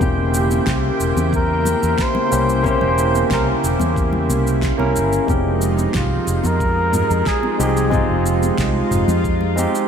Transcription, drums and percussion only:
0.01 kick loud
0.01 high conga medium
0.01 cabasa soft
0.34 cabasa medium
0.50 high conga medium
0.50 cabasa soft
0.67 kick medium
0.67 snare medium
0.67 cabasa soft
1.00 cabasa medium
1.17 high conga medium
1.17 cabasa soft
1.33 kick medium
1.33 cabasa soft
1.65 high conga medium
1.65 low conga medium
1.65 cabasa medium
1.83 cabasa soft
1.98 kick loud
1.98 snare medium
1.98 cabasa soft
2.15 high conga medium
2.15 low conga medium
2.32 cabasa medium
2.49 cabasa soft
2.64 kick loud
2.64 high conga medium
2.64 cabasa soft
2.81 low conga medium
2.98 cabasa medium
3.14 high conga medium
3.14 cabasa soft
3.31 kick medium
3.31 snare medium
3.31 cabasa soft
3.64 cabasa medium
3.80 high conga medium
3.80 low conga medium
3.80 cabasa soft
3.96 kick loud
3.96 cabasa soft
4.13 low conga medium
4.29 high conga medium
4.29 cabasa medium
4.47 cabasa soft
4.62 kick loud
4.62 snare medium
4.62 cabasa soft
4.79 high conga medium
4.96 cabasa medium
5.13 cabasa soft
5.28 kick loud
5.28 high conga medium
5.28 cabasa soft
5.62 cabasa medium
5.77 high conga medium
5.77 cabasa soft
5.94 kick medium
5.94 snare medium
5.94 mid tom medium
5.94 cabasa soft
6.28 cabasa medium
6.44 high conga medium
6.44 cabasa soft
6.60 kick medium
6.60 cabasa soft
6.93 mid tom medium
6.93 high conga medium
6.93 low conga medium
6.93 cabasa medium
7.11 cabasa soft
7.26 kick medium
7.26 snare medium
7.26 cabasa soft
7.43 high conga medium
7.43 low conga medium
7.60 cabasa medium
7.77 cabasa soft
7.91 kick medium
7.91 mid tom medium
7.91 high conga medium
7.91 cabasa soft
8.26 cabasa medium
8.42 high conga medium
8.42 cabasa soft
8.58 kick medium
8.58 snare medium
8.58 cabasa soft
8.91 mid tom medium
8.91 cabasa medium
9.08 high conga medium
9.08 low conga medium
9.08 cabasa soft
9.24 kick medium
9.24 cabasa soft
9.41 low conga medium
9.57 high conga medium
9.57 cabasa medium
9.75 cabasa soft

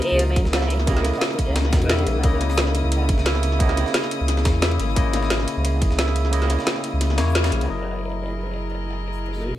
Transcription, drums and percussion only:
0.02 closed hi-hat medium
0.02 ride medium
0.19 closed hi-hat medium
0.19 ride medium
0.36 kick loud
0.36 closed hi-hat medium
0.36 ride medium
0.45 snare soft
0.53 snare loud
0.53 closed hi-hat medium
0.53 ride medium
0.62 snare soft
0.70 closed hi-hat medium
0.70 ride medium
0.79 snare soft
0.87 kick loud
0.87 closed hi-hat medium
0.87 ride medium
0.97 snare soft
0.97 ride soft
1.04 snare soft
1.04 closed hi-hat medium
1.04 ride medium
1.14 snare soft
1.21 snare loud
1.21 closed hi-hat medium
1.21 ride medium
1.31 snare soft
1.38 kick medium
1.38 closed hi-hat medium
1.38 ride medium
1.56 snare loud
1.56 snare soft
1.56 closed hi-hat medium
1.56 ride medium
1.65 snare soft
1.73 kick loud
1.73 snare loud
1.73 closed hi-hat medium
1.73 ride medium
1.82 ride soft
1.90 snare loud
1.90 closed hi-hat medium
1.90 ride medium
1.99 ride soft
2.07 closed hi-hat medium
2.07 ride medium
2.23 kick loud
2.23 closed hi-hat medium
2.23 ride medium
2.41 snare soft
2.41 closed hi-hat medium
2.41 ride medium
2.50 snare soft
2.58 snare loud
2.58 closed hi-hat medium
2.58 ride medium
2.67 snare soft
2.75 closed hi-hat medium
2.75 ride medium
2.92 closed hi-hat medium
2.92 ride medium
3.09 kick medium
3.09 closed hi-hat medium
3.09 ride medium
3.18 snare soft
3.26 snare loud
3.26 closed hi-hat medium
3.26 ride medium
3.35 snare soft
3.43 closed hi-hat medium
3.43 ride medium
3.52 snare soft
3.60 kick loud
3.60 closed hi-hat medium
3.60 ride medium
3.69 snare soft
3.69 ride soft
3.77 snare soft
3.77 closed hi-hat medium
3.77 ride medium
3.86 snare soft
3.94 snare loud
3.94 closed hi-hat medium
3.94 ride medium
4.04 snare soft
4.11 closed hi-hat medium
4.11 ride medium
4.28 snare soft
4.28 closed hi-hat medium
4.28 ride medium
4.37 snare soft
4.45 kick loud
4.45 snare loud
4.45 closed hi-hat medium
4.45 ride medium
4.62 snare loud
4.62 closed hi-hat medium
4.62 ride medium
4.71 ride soft
4.79 closed hi-hat medium
4.79 ride medium
4.96 kick loud
4.96 closed hi-hat medium
4.96 ride medium
5.13 snare soft
5.13 closed hi-hat medium
5.13 ride medium
5.22 snare soft
5.30 snare loud
5.30 closed hi-hat medium
5.30 ride medium
5.40 snare soft
5.48 closed hi-hat medium
5.48 ride medium
5.65 closed hi-hat medium
5.65 ride medium
5.82 kick medium
5.82 closed hi-hat medium
5.82 ride medium
5.91 snare soft
5.99 snare loud
5.99 closed hi-hat medium
5.99 ride medium
6.08 snare soft
6.16 closed hi-hat medium
6.16 ride medium
6.25 snare soft
6.33 closed hi-hat loud
6.33 ride medium
6.42 snare soft
6.42 ride soft
6.50 snare soft
6.50 closed hi-hat medium
6.50 ride medium
6.59 snare soft
6.67 snare loud
6.67 closed hi-hat medium
6.67 ride medium
6.76 snare soft
6.84 closed hi-hat medium
6.84 ride medium
7.01 snare soft
7.01 closed hi-hat loud
7.01 ride medium
7.10 snare soft
7.18 snare loud
7.18 closed hi-hat medium
7.18 ride medium
7.35 snare loud
7.35 closed hi-hat loud
7.35 ride medium
7.44 snare loud
7.44 ride medium
7.52 closed hi-hat medium
7.61 ride medium

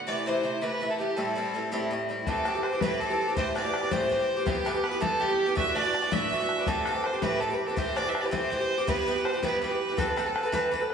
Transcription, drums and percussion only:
2.27 bodhran medium
2.45 bodhran medium
2.63 bodhran medium
2.81 bodhran medium
3.01 bodhran soft
3.37 bodhran medium
3.56 bodhran medium
3.74 bodhran medium
3.91 bodhran medium
4.11 bodhran soft
4.47 bodhran loud
4.66 bodhran medium
4.84 bodhran medium
5.02 bodhran medium
5.21 bodhran soft
5.57 bodhran medium
5.76 bodhran medium
5.94 bodhran medium
6.12 bodhran medium
6.31 bodhran soft
6.49 bodhran soft
6.67 bodhran medium
6.86 bodhran medium
7.04 bodhran medium
7.22 bodhran medium
7.41 bodhran soft
7.77 bodhran medium
7.97 bodhran medium
8.15 bodhran medium
8.33 bodhran medium
8.52 bodhran soft
8.88 bodhran medium
9.25 bodhran medium
9.43 bodhran medium
9.62 bodhran soft
9.98 bodhran medium
10.17 bodhran medium
10.36 bodhran medium
10.53 bodhran medium
10.73 bodhran soft
10.90 bodhran soft

